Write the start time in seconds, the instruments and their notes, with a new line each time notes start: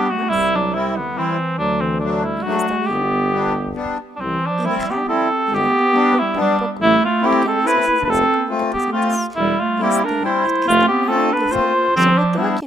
Already playing: clarinet B3, cor anglais G4
0.10 clarinet A3, cor anglais F#4
0.29 tuba C2, clarinet G3, cor anglais E4
0.55 clarinet F#3, cor anglais D4
0.73 accordion G3 C4 E4, clarinet G3, cor anglais E4
0.97 clarinet D3, cor anglais B3
1.15 clarinet E3, accordion G3 C4 E4, cor anglais C4
1.58 tuba D2, clarinet F#3, cor anglais D4
1.81 clarinet E3, cor anglais C4
2.00 accordion F#3 A3 D4, clarinet F#3, cor anglais D4
2.23 clarinet G3, cor anglais E4
2.43 accordion F#3 A3 D4, clarinet A3, cor anglais F#4
2.86 tuba G1, clarinet B3, cor anglais G4
3.31 accordion G3 B3 D4
3.75 accordion G3 B3 D4
4.16 clarinet F#3, cor anglais D4
4.20 tuba C2, cor anglais C4
4.26 clarinet E3
4.46 clarinet F3, cor anglais D4
4.63 accordion G3 C4 E4, cor anglais E4
4.69 clarinet G3
4.91 clarinet B3, cor anglais G4
5.06 accordion G3 C4 E4, cor anglais A4
5.13 clarinet C4
5.51 tuba G1, cor anglais G4
5.57 clarinet B3
5.92 accordion G3 B3 D4
6.19 clarinet G3, cor anglais E4
6.36 accordion G3 B3 D4
6.41 clarinet G3, cor anglais D4
6.80 tuba A1, cor anglais E4
6.84 clarinet A3
7.05 clarinet A3, cor anglais F4
7.20 accordion A3 C4 E4
7.26 clarinet C4, cor anglais G4
7.47 clarinet C4, cor anglais A4
7.63 accordion A3 C4 E4, clarinet E4, cor anglais B4
8.00 clarinet D4
8.05 tuba F1, cor anglais B4
8.09 clarinet C4, cor anglais A4
8.49 accordion A3 C4 F4
8.73 clarinet B3, cor anglais G4
8.91 accordion A3 C4 F4, clarinet A3, cor anglais F4
9.36 tuba E1, clarinet G3, cor anglais E4
9.60 clarinet A3, cor anglais F4
9.80 accordion G3 C4 E4, clarinet A#3, cor anglais G4
10.04 clarinet D4, cor anglais A#4
10.21 accordion G3 C4 E4, cor anglais C5
10.25 clarinet E4
10.67 tuba F1, clarinet A3, cor anglais F4
10.88 clarinet B3, cor anglais G4
11.07 accordion A3 C4 F4, clarinet C4, cor anglais A4
11.32 clarinet D4, cor anglais B4
11.50 accordion A3 C4 F4, clarinet F4, cor anglais C5
11.95 tuba G1, clarinet F3, cor anglais C4
12.18 clarinet F3, cor anglais D4
12.35 accordion G3 B3 D4, clarinet G3, cor anglais E4